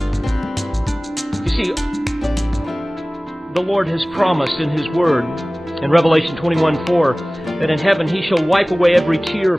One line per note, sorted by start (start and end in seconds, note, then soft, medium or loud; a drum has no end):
0.00 0.19 G1 medium
0.00 0.22 B3 medium
0.00 0.26 C4 medium
0.00 0.23 D4 medium
0.00 0.86 D4 medium
0.00 0.24 F4 medium
0.00 0.63 F4 loud
0.00 2.02 G4 medium
0.00 0.25 A4 loud
0.13 mid tom medium
0.13 shaker soft
0.23 0.37 A1 loud
0.23 1.72 C4 medium
0.23 1.16 C4 medium
0.23 1.73 D4 medium
0.23 1.74 G4 medium
0.23 kick loud
0.28 1.75 B4 medium
0.28 shaker soft
0.43 high conga medium
0.43 low conga medium
0.57 1.46 E4 medium
0.57 closed hi-hat medium
0.57 mid tom medium
0.57 shaker medium
0.72 0.82 A1 medium
0.72 shaker soft
0.87 1.77 D4 loud
0.87 kick loud
0.87 high conga medium
0.87 shaker soft
1.04 shaker soft
1.17 2.06 C4 medium
1.17 closed hi-hat medium
1.17 shaker medium
1.33 mid tom medium
1.33 high conga loud
1.33 shaker soft
1.47 1.57 A1 medium
1.47 2.36 E4 medium
1.47 kick loud
1.47 shaker soft
1.64 shaker soft
1.77 1.87 E1 medium
1.77 4.57 D4 loud
1.77 closed hi-hat medium
1.77 shaker medium
1.93 high conga medium
1.93 shaker soft
2.07 3.26 C4 medium
2.07 finger snap medium
2.07 kick loud
2.07 shaker soft
2.21 2.59 A1 medium
2.21 2.63 C4 medium
2.21 2.63 D4 medium
2.21 2.64 G4 medium
2.21 2.64 D5 loud
2.21 shaker soft
2.36 2.73 E4 medium
2.36 closed hi-hat loud
2.36 high conga medium
2.36 shaker medium
2.53 mid tom medium
2.53 shaker soft
2.64 7.43 F2 medium
2.64 4.12 F3 medium
2.64 7.43 F3 medium
2.64 9.50 G3 medium
2.64 4.13 C4 medium
2.64 3.03 F4 medium
2.64 9.50 A4 medium
2.64 2.69 B4 medium
2.64 7.43 B4 medium
2.64 7.43 E5 medium
2.64 4.14 E5 medium
2.64 shaker soft
2.69 4.14 G4 medium
2.69 4.15 A4 medium
2.97 3.63 E4 medium
2.97 shaker medium
3.14 shaker soft
3.26 4.16 C4 medium
3.26 shaker soft
3.56 3.92 F4 medium
3.56 finger snap medium
3.56 shaker medium
3.74 shaker soft
3.86 4.53 E4 medium
3.86 shaker soft
4.04 shaker soft
4.14 5.02 F3 medium
4.14 5.03 C4 medium
4.14 5.06 C4 medium
4.14 5.04 G4 medium
4.14 5.03 B4 medium
4.14 5.04 E5 medium
4.14 shaker medium
4.19 5.05 A4 medium
4.34 shaker soft
4.47 4.83 F4 medium
4.47 finger snap medium
4.47 shaker soft
4.64 shaker soft
4.77 5.43 E4 medium
4.77 shaker medium
4.94 shaker soft
5.04 6.52 F3 medium
5.04 6.53 C4 medium
5.04 5.97 C4 medium
5.04 6.52 B4 medium
5.04 6.54 E5 medium
5.04 shaker soft
5.08 6.54 G4 medium
5.08 6.55 A4 medium
5.37 5.73 F4 medium
5.37 shaker medium
5.54 shaker soft
5.67 6.33 E4 medium
5.67 shaker soft
5.97 6.86 C4 medium
5.97 shaker medium
6.14 shaker soft
6.27 6.63 F4 medium
6.27 shaker soft
6.44 shaker soft
6.54 7.42 F3 medium
6.54 7.43 C4 medium
6.54 7.23 E4 medium
6.54 7.43 B4 medium
6.54 7.44 E5 medium
6.54 shaker medium
6.58 7.44 G4 medium
6.58 7.45 A4 medium
6.74 shaker soft
6.87 9.50 C4 medium
6.87 finger snap medium
6.87 shaker soft
7.04 shaker soft
7.17 7.46 F4 medium
7.17 shaker medium
7.34 shaker soft
7.44 9.50 D#2 medium
7.44 8.92 D#3 medium
7.44 9.50 D#3 medium
7.44 8.93 A#3 medium
7.44 8.36 F4 medium
7.44 9.50 F4 medium
7.44 8.94 F4 medium
7.44 8.93 D5 medium
7.44 9.50 D5 medium
7.44 muted conga medium
7.44 shaker soft
7.49 8.94 G4 medium
7.49 8.95 A4 medium
7.63 high conga medium
7.77 8.66 D#4 medium
7.77 shaker medium
7.93 muted conga soft
7.93 shaker soft
8.07 8.97 G4 medium
8.07 high conga medium
8.07 shaker soft
8.37 9.26 F4 medium
8.37 finger snap medium
8.37 shaker medium
8.53 muted conga medium
8.53 high conga medium
8.53 shaker soft
8.67 9.50 D#4 medium
8.67 shaker soft
8.84 shaker soft
8.94 9.50 D#3 medium
8.94 9.50 A#3 medium
8.94 9.50 F4 medium
8.94 9.50 G4 medium
8.94 9.50 D5 medium
8.94 muted conga soft
8.94 low conga medium
8.94 shaker medium
8.98 9.50 G4 medium
8.98 9.50 A4 medium
9.13 high conga medium
9.13 shaker soft
9.27 9.50 F4 medium
9.27 finger snap medium
9.27 shaker soft
9.44 shaker soft